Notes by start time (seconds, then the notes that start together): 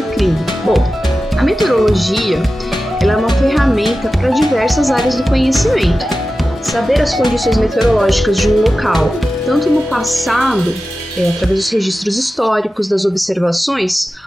Already playing: A4
0.08 D2 G3 C#4 E4
0.17 E1 E2 B2 E3 G#3 D4 E4, kick, open hi-hat
0.36 A1 E3 G#3 D4 E4
0.47 E1 E2 B2 E3 G#3 D4 E4 E5, snare
0.65 G#1 E3 G#3 D4 E4 F#5
0.74 A1 E3 G#3 D4 E4, kick, open hi-hat
0.93 E3 G#3 D4 E4 E5, muted upright bass stroke
1.03 C#2 E2 B2 E3 G#3 D4 E4 C#5, snare, open hi-hat
1.22 E3 G#3 D4 E4, muted upright bass stroke
1.31 B1 B2 D#3 A3 B3 F#4 D#5, kick, open hi-hat
1.50 A3 B3 F#4, muted upright bass stroke
1.59 F#2 B2 D#3 A3 B3 F#4, snare
1.77 F#2 A3 B3 F#4
1.87 G#2 D#3 A3 B3 F#4, kick, open hi-hat
2.05 A3 B3 F#4, muted upright bass stroke
2.15 A2 B2 D#3 A3 B3 F#4, snare, open hi-hat
2.33 G#2 A3 B3 F#4
2.44 B1 B2 D#3 A3 B3 F#4, kick, open hi-hat
2.62 E2 A3 B3 F#4
2.72 B1 B2 D#3 A3 B3 F#4 D5, snare
2.90 D#2 A3 B3 F#4 F#5
2.99 E2 D#3 A3 B3 F#4, kick, open hi-hat
3.17 A3 B3 F#4 D5, muted upright bass stroke
3.28 B1 B2 D#3 A3 B3 F#4 C#5, snare
3.46 A3 B3 F#4
3.56 A1 A2 E3 G3 C#4 E4 E5, kick, open hi-hat
3.74 G3 C#4 E4, muted upright bass stroke
3.84 E2 A2 E3 G3 C#4 E4, snare
4.03 E2 G3 C#4 E4
4.12 F#2 E3 G3 C#4 E4, kick, open hi-hat
4.30 G3 C#4 E4 A5
4.40 G2 A2 E3 G3 C#4 E4 F#5, snare, open hi-hat
4.52 E5
4.57 F#2 G3 C#4 E4
4.61 A5
4.69 E1 E2 B2 E3 G#3 D4 E4 F#5, kick, open hi-hat
4.79 E5
4.87 A1 E3 G#3 D4 E4 G#5
4.97 E1 E2 B2 E3 G#3 D4 E4 F#5, snare, open hi-hat
5.07 E5
5.15 G#1 E3 G#3 D4 E4 E5
5.25 A1 E3 G#3 D4 E4, kick
5.43 E3 G#3 D4 E4, muted upright bass stroke
5.53 G#1 E2 B2 E3 G#3 D4 E4, snare
5.71 E3 G#3 D4 E4, muted upright bass stroke
5.80 E1 E2 B2 E3 G#3 D4 E4, kick, open hi-hat
5.99 E3 G#3 D4 E4 E5 G#5, muted upright bass stroke
6.09 B1 E2 B2 E3 G#3 D4 E4 D5 F#5, snare
6.28 B1 E3 G#3 D4 E4 E5
6.38 C#2 E3 G#3 D4 E4, kick, open hi-hat
6.56 E3 G#3 D4 E4, muted upright bass stroke
6.65 D2 E2 B2 E3 G#3 D4 E4, snare, open hi-hat
6.83 C#2 E3 G#3 D4 E4
6.96 E1 E2 B2 E3 G#3 D4 E4, kick, closed hi-hat
7.13 G#1 E3 G#3 D4 E4 F#5, closed hi-hat
7.23 E1 E3 G#3 D4 E4 G#5, snare, closed hi-hat
7.42 E1 E3 G#3 D4 E4 F#5, closed hi-hat
7.52 E1 E2 B2 E3 G#3 D4 E4 E5, kick, closed hi-hat
7.70 E3 G#3 D4 E4 C#5, closed hi-hat
7.79 G#1 E3 G#3 D4 E4 E5, snare, closed hi-hat
7.99 E3 G#3 D4 E4 C#5, muted upright bass stroke, closed hi-hat
8.08 E1 E2 B2 E3 G#3 D4 E4 B4, kick, closed hi-hat
8.27 E3 G#3 D4 E4 G#4, muted upright bass stroke, closed hi-hat
8.37 E1 E3 G#3 D4 E4 B4, snare, closed hi-hat
8.56 E3 G#3 D4 E4 G#4, muted upright bass stroke, closed hi-hat
8.66 G#1 E2 B2 E3 G#3 D4 E4, kick, closed hi-hat
8.84 E3 G#3 D4 E4, muted upright bass stroke, closed hi-hat
8.93 G#1 E3 G#3 D4 E4, snare, closed hi-hat
9.11 E3 G#3 D4 E4, muted upright bass stroke, closed hi-hat
9.16 E2
9.21 E1 B2 B4, kick, crash
9.25 E3 G#3
9.34 D4 E4
9.41 crash
9.47 ride
9.55 crash
9.66 ride
9.73 crash
9.79 ride
9.91 crash
10.00 ride
10.06 crash
10.15 ride
10.26 crash
10.32 ride
10.40 crash
10.50 ride
10.58 crash
10.65 ride
10.75 crash
10.84 ride
10.90 crash
10.99 ride
11.10 crash
11.16 ride
11.24 crash
11.44 kick, crash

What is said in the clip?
o crime. Bom, a meteorologia ela é uma ferramenta para diversas áreas do conhecimento. Saber as condições meteorológicas de um local, tanto no passado, é, através dos registros históricos, das observações,